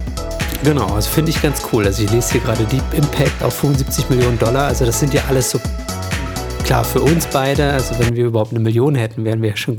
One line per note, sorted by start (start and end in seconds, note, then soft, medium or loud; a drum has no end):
0.00 8.09 E5 medium
0.07 kick medium
0.07 tambourine soft
0.07 high conga medium
0.17 0.39 E1 loud
0.17 0.39 E3 medium
0.17 0.39 D4 medium
0.17 0.39 E4 medium
0.17 0.39 A4 medium
0.17 0.39 B4 medium
0.17 0.39 E5 medium
0.17 closed hi-hat medium
0.17 open hi-hat loud
0.17 high woodblock medium
0.31 snare soft
0.31 closed hi-hat soft
0.31 tambourine medium
0.41 0.63 E1 medium
0.41 0.62 E3 medium
0.41 0.62 D4 medium
0.41 0.62 E4 medium
0.41 0.62 A4 medium
0.41 0.62 B4 medium
0.41 0.62 G#5 medium
0.41 kick loud
0.41 snare loud
0.41 clap loud
0.41 closed hi-hat medium
0.41 tambourine medium
0.55 tambourine soft
0.65 0.87 E2 loud
0.65 0.86 D4 medium
0.65 0.86 E4 medium
0.65 0.86 A4 medium
0.65 0.86 B4 medium
0.65 0.86 E5 medium
0.65 closed hi-hat medium
0.65 open hi-hat loud
0.65 high conga medium
0.79 closed hi-hat medium
0.79 tambourine medium
0.88 1.10 A1 medium
0.88 1.10 A3 medium
0.88 1.10 E4 medium
0.88 1.10 G#4 medium
0.88 1.10 A4 medium
0.88 1.10 C#5 medium
0.88 1.10 G#5 loud
0.88 kick loud
0.88 closed hi-hat medium
0.88 tambourine medium
1.02 tambourine soft
1.12 1.47 A1 medium
1.12 1.28 A3 medium
1.12 1.28 E4 medium
1.12 1.28 G#4 medium
1.12 1.28 A4 medium
1.12 1.28 C#5 medium
1.12 1.28 A5 medium
1.12 closed hi-hat medium
1.12 open hi-hat loud
1.12 high woodblock medium
1.26 closed hi-hat soft
1.26 tambourine medium
1.26 high conga medium
1.36 kick loud
1.36 snare loud
1.36 clap loud
1.36 closed hi-hat medium
1.36 tambourine medium
1.50 1.59 A1 medium
1.50 1.62 A3 medium
1.50 1.62 E4 medium
1.50 1.62 G#4 medium
1.50 1.62 A4 medium
1.50 1.62 C#5 medium
1.50 1.62 G#5 medium
1.50 tambourine soft
1.60 closed hi-hat medium
1.60 open hi-hat loud
1.74 closed hi-hat soft
1.74 tambourine medium
1.84 kick loud
1.84 closed hi-hat medium
1.84 tambourine medium
1.97 snare soft
1.97 tambourine soft
1.97 high conga medium
2.08 2.29 F#1 loud
2.08 2.29 F#3 medium
2.08 2.29 E4 medium
2.08 2.29 F#4 medium
2.08 2.29 A#4 medium
2.08 2.29 C#5 medium
2.08 2.29 F#5 medium
2.08 snare soft
2.08 closed hi-hat medium
2.08 open hi-hat loud
2.08 high woodblock medium
2.21 snare medium
2.21 open hi-hat medium
2.21 tambourine medium
2.31 2.53 F#2 loud
2.31 2.53 E4 medium
2.31 2.53 F#4 medium
2.31 2.53 A#4 medium
2.31 2.53 C#5 medium
2.31 2.53 A#5 medium
2.31 kick loud
2.31 snare loud
2.31 clap loud
2.31 closed hi-hat medium
2.31 tambourine medium
2.45 tambourine soft
2.45 high woodblock medium
2.55 2.77 B1 loud
2.55 2.76 B2 medium
2.55 2.76 D4 medium
2.55 2.76 F#4 medium
2.55 2.76 A4 medium
2.55 2.76 B4 medium
2.55 2.76 F#5 medium
2.55 closed hi-hat medium
2.55 open hi-hat loud
2.55 high conga medium
2.69 closed hi-hat medium
2.69 tambourine medium
2.79 3.01 B1 medium
2.79 3.00 B2 medium
2.79 3.00 D4 medium
2.79 3.00 F#4 medium
2.79 3.00 A4 medium
2.79 3.00 B4 medium
2.79 3.00 F#5 loud
2.79 kick loud
2.79 closed hi-hat medium
2.79 tambourine medium
2.94 tambourine soft
3.03 3.38 B1 medium
3.03 3.18 B2 medium
3.03 3.18 D4 medium
3.03 3.18 F#4 medium
3.03 3.18 A4 medium
3.03 3.18 B4 medium
3.03 3.18 G#5 medium
3.03 snare loud
3.03 closed hi-hat medium
3.03 open hi-hat loud
3.03 high woodblock medium
3.16 closed hi-hat soft
3.16 tambourine medium
3.16 high conga medium
3.26 kick loud
3.26 snare loud
3.26 clap loud
3.26 closed hi-hat medium
3.26 tambourine medium
3.40 3.47 B1 loud
3.40 3.49 E3 medium
3.40 3.49 D4 medium
3.40 3.49 F#4 medium
3.40 3.49 A4 medium
3.40 3.49 B4 medium
3.40 3.49 F#5 medium
3.40 tambourine soft
3.50 closed hi-hat medium
3.50 open hi-hat loud
3.64 closed hi-hat soft
3.64 tambourine medium
3.74 kick loud
3.74 closed hi-hat medium
3.74 tambourine medium
3.88 kick medium
3.88 tambourine soft
3.88 high conga medium
3.98 4.20 E1 medium
3.98 4.19 E3 medium
3.98 4.19 D4 medium
3.98 4.19 E4 medium
3.98 4.19 A4 medium
3.98 4.19 B4 medium
3.98 4.19 E5 medium
3.98 closed hi-hat medium
3.98 open hi-hat loud
3.98 high woodblock medium
4.12 snare soft
4.12 closed hi-hat soft
4.12 tambourine medium
4.22 4.44 E2 medium
4.22 4.43 E3 medium
4.22 4.43 D4 medium
4.22 4.43 E4 medium
4.22 4.43 A4 medium
4.22 4.43 B4 medium
4.22 4.43 G#5 medium
4.22 kick loud
4.22 snare loud
4.22 clap loud
4.22 closed hi-hat medium
4.22 tambourine medium
4.35 tambourine soft
4.45 4.68 E1 loud
4.45 4.67 D4 medium
4.45 4.67 E4 medium
4.45 4.67 A4 medium
4.45 4.67 B4 medium
4.45 4.67 E5 medium
4.45 closed hi-hat medium
4.45 open hi-hat loud
4.45 high conga medium
4.59 closed hi-hat medium
4.59 tambourine medium
4.69 4.91 A1 loud
4.69 4.91 A3 medium
4.69 4.91 E4 medium
4.69 4.91 G#4 medium
4.69 4.91 A4 medium
4.69 4.91 C#5 medium
4.69 4.91 G#5 loud
4.69 kick loud
4.69 closed hi-hat medium
4.69 tambourine medium
4.69 tambourine soft
4.83 tambourine soft
4.93 5.28 A1 medium
4.93 5.08 A3 medium
4.93 5.08 E4 medium
4.93 5.08 G#4 medium
4.93 5.08 A4 medium
4.93 5.08 C#5 medium
4.93 5.08 A5 medium
4.93 closed hi-hat medium
4.93 open hi-hat loud
4.93 tambourine medium
4.93 high woodblock medium
5.07 closed hi-hat soft
5.07 tambourine medium
5.07 tambourine soft
5.07 high conga medium
5.17 kick loud
5.17 snare loud
5.17 clap loud
5.17 closed hi-hat medium
5.17 tambourine medium
5.17 tambourine soft
5.30 5.40 A1 medium
5.30 5.43 A3 medium
5.30 5.43 E4 medium
5.30 5.43 G#4 medium
5.30 5.43 A4 medium
5.30 5.43 C#5 medium
5.30 5.43 G#5 medium
5.30 tambourine soft
5.41 closed hi-hat medium
5.41 open hi-hat loud
5.41 tambourine medium
5.54 closed hi-hat soft
5.54 tambourine medium
5.54 tambourine soft
5.65 kick loud
5.65 closed hi-hat medium
5.65 tambourine medium
5.65 tambourine soft
5.78 snare soft
5.78 tambourine soft
5.78 high conga medium
5.88 6.10 F#2 medium
5.88 6.10 F#3 medium
5.88 6.10 E4 medium
5.88 6.10 F#4 medium
5.88 6.10 A#4 medium
5.88 6.10 C#5 medium
5.88 6.10 F#5 medium
5.88 snare soft
5.88 closed hi-hat medium
5.88 open hi-hat loud
5.88 tambourine medium
5.88 high woodblock medium
6.02 snare medium
6.02 open hi-hat medium
6.02 tambourine medium
6.02 tambourine soft
6.12 6.34 F#2 loud
6.12 6.34 E4 medium
6.12 6.34 F#4 medium
6.12 6.34 A#4 medium
6.12 6.34 C#5 medium
6.12 6.34 A#5 medium
6.12 kick loud
6.12 snare loud
6.12 clap loud
6.12 closed hi-hat medium
6.12 tambourine medium
6.12 tambourine soft
6.26 tambourine soft
6.26 high woodblock medium
6.36 6.58 B1 loud
6.36 6.57 B2 medium
6.36 6.57 D4 medium
6.36 6.57 F#4 medium
6.36 6.57 A4 medium
6.36 6.57 B4 medium
6.36 6.57 F#5 medium
6.36 closed hi-hat medium
6.36 open hi-hat loud
6.36 tambourine medium
6.36 high conga medium
6.50 closed hi-hat medium
6.50 tambourine medium
6.50 tambourine soft
6.60 6.82 B1 medium
6.60 6.81 B2 medium
6.60 6.81 D4 medium
6.60 6.81 F#4 medium
6.60 6.81 A4 medium
6.60 6.81 B4 medium
6.60 6.81 F#5 medium
6.60 kick loud
6.60 closed hi-hat medium
6.60 tambourine medium
6.60 tambourine soft
6.73 tambourine soft
6.84 7.19 B1 medium
6.84 6.99 B2 medium
6.84 6.99 D4 medium
6.84 6.99 F#4 medium
6.84 6.99 A4 medium
6.84 6.99 B4 medium
6.84 6.99 G#5 medium
6.84 closed hi-hat medium
6.84 open hi-hat loud
6.84 tambourine medium
6.84 high woodblock medium
6.98 closed hi-hat medium
6.98 tambourine medium
6.98 tambourine soft
6.98 high conga medium
7.07 kick loud
7.07 snare loud
7.07 clap loud
7.07 closed hi-hat medium
7.07 tambourine soft
7.21 7.28 B1 medium
7.21 7.30 E3 medium
7.21 7.30 D4 medium
7.21 7.30 F#4 medium
7.21 7.30 A4 medium
7.21 7.30 B4 medium
7.21 7.30 F#5 medium
7.21 tambourine soft
7.31 closed hi-hat medium
7.31 open hi-hat loud
7.31 tambourine medium
7.45 closed hi-hat medium
7.45 tambourine medium
7.45 tambourine soft
7.55 kick loud
7.55 closed hi-hat medium
7.55 tambourine medium
7.55 tambourine soft
7.69 kick medium
7.69 tambourine soft
7.69 high conga medium
7.79 8.01 E1 loud
7.79 8.00 E3 medium
7.79 8.00 D4 medium
7.79 8.00 E4 medium
7.79 8.00 A4 medium
7.79 8.00 B4 medium
7.79 8.00 E5 medium
7.79 closed hi-hat medium
7.79 open hi-hat loud
7.79 tambourine medium
7.79 high woodblock medium
7.93 snare soft
7.93 closed hi-hat medium
7.93 tambourine medium
7.93 tambourine soft
8.03 8.09 E1 medium
8.03 8.09 E3 medium
8.03 8.09 D4 medium
8.03 8.09 E4 medium
8.03 8.09 A4 medium
8.03 8.09 B4 medium
8.03 8.09 G#5 medium
8.03 kick loud
8.03 snare loud
8.03 clap loud
8.03 closed hi-hat medium
8.03 tambourine medium
8.03 tambourine soft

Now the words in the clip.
genau, also finde ich ganz cool. Also ich lese hier gerade Deep Impact auf 75 Millionen Dollar. Also das sind ja alles so klar für uns beide, also wenn wir überhaupt eine Million hätten, wären wir ja schon